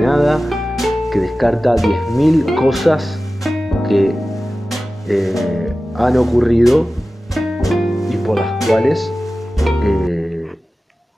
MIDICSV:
0, 0, Header, 1, 5, 480
1, 0, Start_track
1, 0, Key_signature, -2, "major"
1, 0, Tempo, 978793
1, 1830, Time_signature, 4, 2, 24, 8
1, 4939, End_track
2, 0, Start_track
2, 0, Title_t, "Hollow-body jazz guitar"
2, 0, Program_c, 0, 26
2, 0, Note_on_c, 0, 65, 61
2, 246, Note_off_c, 0, 65, 0
2, 253, Note_on_c, 0, 67, 65
2, 405, Note_off_c, 0, 67, 0
2, 410, Note_on_c, 0, 69, 62
2, 895, Note_off_c, 0, 69, 0
2, 902, Note_on_c, 0, 70, 67
2, 1213, Note_off_c, 0, 70, 0
2, 1217, Note_on_c, 0, 67, 60
2, 1695, Note_on_c, 0, 63, 56
2, 1696, Note_off_c, 0, 67, 0
2, 3606, Note_off_c, 0, 63, 0
2, 3611, Note_on_c, 0, 63, 60
2, 3748, Note_off_c, 0, 63, 0
2, 3782, Note_on_c, 0, 65, 69
2, 4060, Note_off_c, 0, 65, 0
2, 4104, Note_on_c, 0, 67, 65
2, 4233, Note_off_c, 0, 67, 0
2, 4263, Note_on_c, 0, 69, 63
2, 4734, Note_off_c, 0, 69, 0
2, 4740, Note_on_c, 0, 70, 77
2, 4939, Note_off_c, 0, 70, 0
2, 4939, End_track
3, 0, Start_track
3, 0, Title_t, "Grand piano"
3, 0, Program_c, 1, 0
3, 0, Control_c, 1, 64, 127
3, 0, Note_on_c, 1, 53, 36
3, 0, Note_on_c, 1, 58, 37
3, 0, Note_on_c, 1, 60, 35
3, 0, Note_on_c, 1, 74, 41
3, 1187, Note_on_c, 1, 57, 31
3, 1197, Note_off_c, 1, 60, 0
3, 1204, Note_on_c, 1, 60, 34
3, 1820, Note_on_c, 1, 54, 38
3, 1821, Note_off_c, 1, 58, 0
3, 1821, Note_on_c, 1, 56, 39
3, 1826, Note_off_c, 1, 53, 0
3, 1827, Note_off_c, 1, 60, 0
3, 1829, Note_off_c, 1, 57, 0
3, 1829, Note_on_c, 1, 58, 34
3, 1834, Note_on_c, 1, 60, 35
3, 1837, Control_c, 1, 64, 0
3, 1838, Note_off_c, 1, 74, 0
3, 1840, Note_on_c, 1, 63, 43
3, 1909, Control_c, 1, 64, 127
3, 2611, Note_off_c, 1, 56, 0
3, 2618, Note_on_c, 1, 56, 30
3, 2620, Note_off_c, 1, 58, 0
3, 2627, Note_on_c, 1, 58, 30
3, 2633, Note_on_c, 1, 74, 35
3, 3725, Note_on_c, 1, 55, 35
3, 3734, Note_on_c, 1, 53, 31
3, 3738, Note_off_c, 1, 54, 0
3, 3738, Note_off_c, 1, 56, 0
3, 3740, Note_off_c, 1, 58, 0
3, 3745, Note_off_c, 1, 60, 0
3, 3745, Note_off_c, 1, 74, 0
3, 3748, Note_off_c, 1, 63, 0
3, 3748, Note_on_c, 1, 58, 32
3, 3749, Control_c, 1, 64, 0
3, 3765, Note_on_c, 1, 62, 34
3, 3777, Note_on_c, 1, 65, 44
3, 3842, Control_c, 1, 64, 127
3, 4694, Note_off_c, 1, 58, 0
3, 4701, Note_on_c, 1, 58, 36
3, 4704, Note_on_c, 1, 60, 32
3, 4705, Note_off_c, 1, 65, 0
3, 4712, Note_on_c, 1, 65, 30
3, 4712, Note_on_c, 1, 67, 40
3, 4939, Note_off_c, 1, 53, 0
3, 4939, Note_off_c, 1, 55, 0
3, 4939, Note_off_c, 1, 58, 0
3, 4939, Note_off_c, 1, 60, 0
3, 4939, Note_off_c, 1, 62, 0
3, 4939, Note_off_c, 1, 65, 0
3, 4939, Note_off_c, 1, 67, 0
3, 4939, End_track
4, 0, Start_track
4, 0, Title_t, "Upright bass"
4, 0, Program_c, 2, 32
4, 0, Note_on_c, 2, 34, 61
4, 685, Note_off_c, 2, 34, 0
4, 704, Note_on_c, 2, 33, 52
4, 856, Note_off_c, 2, 33, 0
4, 864, Note_on_c, 2, 41, 57
4, 1328, Note_off_c, 2, 41, 0
4, 1344, Note_on_c, 2, 43, 55
4, 1807, Note_off_c, 2, 43, 0
4, 1827, Note_on_c, 2, 44, 64
4, 2767, Note_off_c, 2, 44, 0
4, 2784, Note_on_c, 2, 39, 60
4, 3403, Note_off_c, 2, 39, 0
4, 3419, Note_on_c, 2, 44, 45
4, 3569, Note_off_c, 2, 44, 0
4, 3578, Note_on_c, 2, 42, 50
4, 3729, Note_off_c, 2, 42, 0
4, 3739, Note_on_c, 2, 43, 62
4, 4678, Note_off_c, 2, 43, 0
4, 4692, Note_on_c, 2, 38, 64
4, 4939, Note_off_c, 2, 38, 0
4, 4939, End_track
5, 0, Start_track
5, 0, Title_t, "Drums"
5, 383, Note_on_c, 9, 25, 25
5, 383, Note_on_c, 9, 38, 34
5, 383, Note_on_c, 9, 44, 42
5, 432, Note_off_c, 9, 38, 0
5, 432, Note_off_c, 9, 44, 0
5, 868, Note_off_c, 9, 25, 0
5, 868, Note_on_c, 9, 25, 31
5, 868, Note_on_c, 9, 38, 22
5, 917, Note_off_c, 9, 38, 0
5, 1348, Note_off_c, 9, 25, 0
5, 1348, Note_on_c, 9, 25, 27
5, 1348, Note_on_c, 9, 38, 34
5, 1348, Note_on_c, 9, 44, 35
5, 1397, Note_off_c, 9, 38, 0
5, 1397, Note_off_c, 9, 44, 0
5, 1671, Note_on_c, 9, 38, 21
5, 1720, Note_off_c, 9, 38, 0
5, 1828, Note_off_c, 9, 25, 0
5, 1828, Note_on_c, 9, 25, 26
5, 2308, Note_off_c, 9, 25, 0
5, 2308, Note_on_c, 9, 25, 28
5, 2308, Note_on_c, 9, 38, 35
5, 2308, Note_on_c, 9, 44, 39
5, 2357, Note_off_c, 9, 38, 0
5, 2357, Note_off_c, 9, 44, 0
5, 2627, Note_on_c, 9, 38, 21
5, 2677, Note_off_c, 9, 38, 0
5, 2788, Note_off_c, 9, 25, 0
5, 2788, Note_on_c, 9, 25, 30
5, 3265, Note_off_c, 9, 25, 0
5, 3265, Note_on_c, 9, 25, 23
5, 3265, Note_on_c, 9, 38, 32
5, 3265, Note_on_c, 9, 44, 38
5, 3314, Note_off_c, 9, 38, 0
5, 3314, Note_off_c, 9, 44, 0
5, 3584, Note_on_c, 9, 38, 22
5, 3633, Note_off_c, 9, 38, 0
5, 3743, Note_off_c, 9, 25, 0
5, 3743, Note_on_c, 9, 25, 26
5, 3743, Note_on_c, 9, 38, 24
5, 3792, Note_off_c, 9, 38, 0
5, 4220, Note_off_c, 9, 25, 0
5, 4220, Note_on_c, 9, 25, 33
5, 4220, Note_on_c, 9, 38, 38
5, 4220, Note_on_c, 9, 44, 41
5, 4269, Note_off_c, 9, 38, 0
5, 4269, Note_off_c, 9, 44, 0
5, 4697, Note_off_c, 9, 25, 0
5, 4697, Note_on_c, 9, 25, 27
5, 4697, Note_on_c, 9, 38, 25
5, 4746, Note_off_c, 9, 38, 0
5, 4939, Note_off_c, 9, 25, 0
5, 4939, End_track
0, 0, End_of_file